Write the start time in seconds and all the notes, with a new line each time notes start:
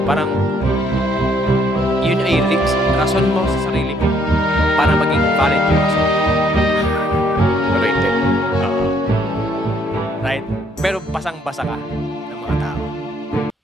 Already playing: A#2 G3 A#3 D4 G4
0.06 G1 G2 D3 D4 A#4
0.34 G1 G2 D3
0.62 C2 C3 G3 C4 E4 G4 C5
0.91 C2 E3
1.19 C2 C3
1.47 C2 G3
1.75 C2 E3 G4 E5
2.04 C2 C3
2.32 C2 G3 F4 D5
2.60 C2 E3
2.88 C2 C3
3.16 C2 G3
3.44 C2 E3 E4 C5
3.73 C2 C3
4.00 D#2 D#3 G3 A#3 D#4 G4 A#4
4.29 D#2 D#3
4.57 D#2 D#3
4.85 D#2 G3
5.14 D#2 D#3 A4 F5
5.42 D#2 D#3
5.70 D#2 G3 G4 D#5
5.98 D#2 D#3
6.26 D#2 D#3
6.54 D#2 G3 G4 D#5
6.82 D#2 D#3 A#3 G4
7.11 D#2 D#3
7.38 F#1 F#2 C#3 F#3 A#3 C#4 F#4 A#4
7.68 F#1 F#2 C#3
7.96 F#1 F#2 C#3
8.23 F#1 F#2 F#3
8.52 F#1 F#2 C#3 F#4 C#5
8.80 F#1 F#2 C#3
9.07 A1 A2 E3 G3 A3 C#4 E4 A4
9.36 A1 A2 C#3
9.64 A1 A2 C#3
9.93 A1 A2 E3
10.21 A1 A2 C#3
10.49 A1 A2 C#3
10.78 D2 D3 A3 D4 F4, triangle
11.07 D2 D3 A3
11.63 D2 D3
11.91 D2 D3 A3
12.48 D2 D3
12.76 D2 D3 A3
13.32 D2 D3